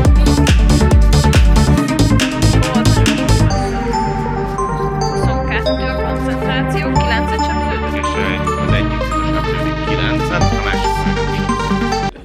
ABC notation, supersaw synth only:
X:1
M:4/4
L:1/16
Q:1/4=139
K:Gm
V:1 name="Supersaw synth"
d D D A D D D A D D D A D D A D | e E E c E E E A E E E A E E A E | d G G B G G G B G G G B G G A G | c C C A C C C A C C C A C C G C |
d D D A D D D A D D D A D D A D | e E E c E E E A E E E A E E A E | d G G B G G G B G G G B G G A G |]